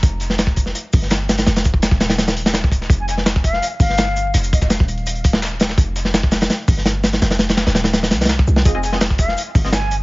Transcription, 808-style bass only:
X:1
M:4/4
L:1/16
Q:1/4=167
K:Fm
V:1 name="808-style bass" clef=bass
F,,,8 z2 G,,,6 | F,,,4- F,,, E,,,8- E,,,3 | F,,,8 z2 G,,,6 | F,,,4- F,,, E,,,8- E,,,3 |
F,,,8 z2 G,,,6 | F,,,4- F,,, E,,,4- E,,, C,,4 C,,2 | F,,,8 z2 G,,,6 |]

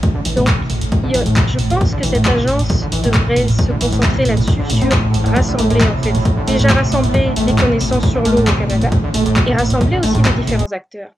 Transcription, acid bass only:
X:1
M:4/4
L:1/16
Q:1/4=135
K:Am
V:1 name="Acid bass" clef=bass
A,, D, E, A,, C,2 A,, C, A,, D, E, A,, C,2 A,, C, | A,, D, E, A,, C,2 A,, C, A,, D, E, A,, C,2 A,, C, | A,, D, E, A,, C,2 A,, C, A,, D, A,, C A,,2 ^G,, A,, | A,, D, A, A,, C,2 A,, C, A,, D, A, A,, C,2 A,, C, |
A,, D, A, A,, C,2 A,, C, A,, D, A, A,, C,2 A,, C, | A,, D, A, A,, C,2 A,, C, A,, D, A, A,, C,2 A,, C, |]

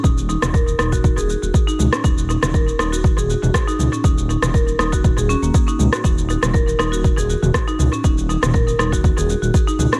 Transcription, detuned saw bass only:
X:1
M:4/4
L:1/16
Q:"Swing 16ths" 1/4=120
K:Ebm
V:1 name="Detuned saw bass" clef=bass
E,,,3 E,,,3 E,,,3 E,,, z E,,, z2 D,, z | E,,,3 E,,,3 E,,,3 E,,, z E,,, z2 D,, z | E,,,3 E,,,3 E,,,3 E,,, z E,,, z2 D,, z | E,,,3 E,,,3 E,,,3 E,,, z E,,, z2 D,, z |
E,,,3 E,,,3 E,,,3 E,,, z E,,, z2 D,, z |]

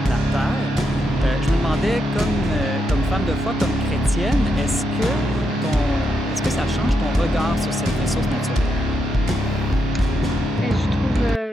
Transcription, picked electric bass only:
X:1
M:4/4
L:1/8
Q:"Swing" 1/4=84
K:C#m
V:1 name="Picked electric bass" clef=bass
C,,,2 E,,,2 E,,,2 E,,,2 | C,,,2 C,,,2 E,,,2 B,,,2 | C,,,2 E,,,2 E,,,2 E,,,2 | C,,,2 C,,,2 E,,,2 B,,,2 |]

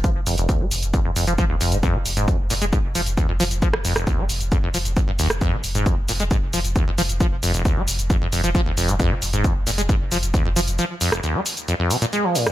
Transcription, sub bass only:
X:1
M:4/4
L:1/16
Q:1/4=134
K:Fm
V:1 name="Sub bass" clef=bass
z F,,, F,,, F,,, z F,,, F,,, F,,, z F,,, F,,, F,,, z F,,, F,,, F,,, | z F,,, F,,, F,,, z F,,, F,,, F,,, z F,,, F,,, F,,, z F,,, F,,, F,,, | z F,,, F,,, F,,, z F,,, F,,, F,,, z F,,, F,,, F,,, z F,,, F,,, F,,, | z F,,, F,,, F,,, z F,,, F,,, F,,, z F,,, F,,, F,,, z F,,, F,,, F,,, |
z F,,, F,,, F,,, z F,,, F,,, F,,, z F,,, F,,, F,,, z F,,, F,,, F,,, | z F,,, F,,, F,,, z F,,, F,,, F,,, z F,,, F,,, F,,, z F,,, F,,, F,,, | z16 |]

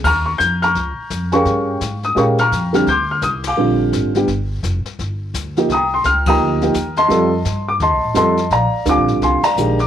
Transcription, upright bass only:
X:1
M:4/4
L:1/8
Q:"Swing" 1/4=170
K:Bbmix
V:1 name="Upright bass" clef=bass
E,,2 F,,2 _D,, z F,,2 | G,,2 A,,2 B,,2 F,,2 | D,,2 C,,2 B,,,2 A,,,2 | G,,,2 F,,, z G,,,2 D,,2 |
C,,2 _D,,2 =D,,2 E,,2 | F,,2 G,,2 (3E,, C,, =A,,, F,,2 | B,,, z (3D,, B,,, A,,, C,, z B,,,2 |]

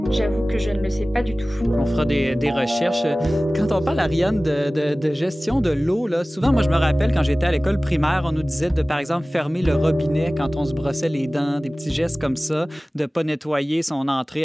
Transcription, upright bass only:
X:1
M:4/4
L:1/16
Q:"Swing 16ths" 1/4=75
K:Bbdor
V:1 name="Upright bass" clef=bass
A,,,8 B,,,3 _C,, z4 | [K:Eb] E,,4 C,,2 z4 z B,,,2 z3 | _D,,8- D,,3 D,, z4 | E,,4 C,,2 z4 z B,,,2 z3 |]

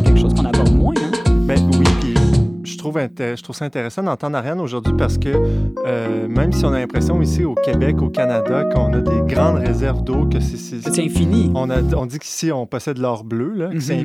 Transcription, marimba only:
X:1
M:4/4
L:1/16
Q:"Swing 16ths" 1/4=100
K:Bbm
V:1 name="Marimba"
[F,B,DF]3 [F,B,DF] z4 [F,B,DF] z2 [F,B,DF] z2 [F,A,DF] z | z16 | [A,CEF]3 [A,CEF] z4 [A,CEF] z2 [A,CEF] z2 [G,B,EG] z | z3 [G,B,EG] z4 [G,B,EG] z2 [G,B,EG]3 [G,B,EG]2 |
[F,B,DF]3 [F,B,DF] z4 [F,B,DF] z2 [F,B,DF] z2 [F,A,DF] z |]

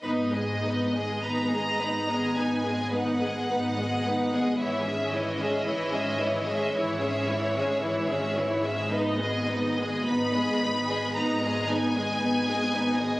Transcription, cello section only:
X:1
M:4/4
L:1/8
Q:1/4=55
K:G#m
V:1 name="Cello section" clef=bass
G,,2 G,,2 G,,2 G,,2 | G,,2 G,,2 G,,2 G,,2 | G,,2 G,,2 G,,2 G,,2 |]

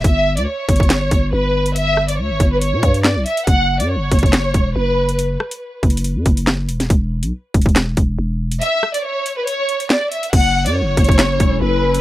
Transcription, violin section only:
X:1
M:4/4
L:1/16
Q:1/4=140
K:F#phr
V:1 name="Violin section"
e3 d c8 B4 | e3 d c3 B c4 d2 e2 | f3 d c8 B4 | z16 |
z16 | e3 d c3 B c4 d2 e2 | f3 d c8 B4 |]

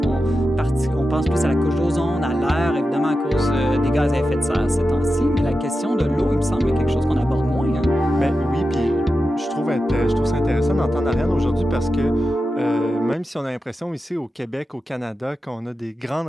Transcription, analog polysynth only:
X:1
M:4/4
L:1/8
Q:"Swing 16ths" 1/4=73
K:Gm
V:1 name="Analog polysynth"
[B,CEG]3 [B,DFG]4- [B,DFG] | [B,DFA]8 | [B,CEG]3 [B,DFG]4- [B,DFG] | [B,DFA]8 |]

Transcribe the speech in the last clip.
On, on pense plus à la couche d'ozone, à l'air, évidemment à cause euh, des gaz à effet de serre ces temps-ci, mais la question de l'eau, il me semble, est quelque chose qu'on aborde moins. Hein? Ben oui, puis je trouve, je trouve ça intéressant d'entendre Ariane aujourd'hui parce que euh, même si on a l'impression ici au Québec, au Canada, qu'on a des grandes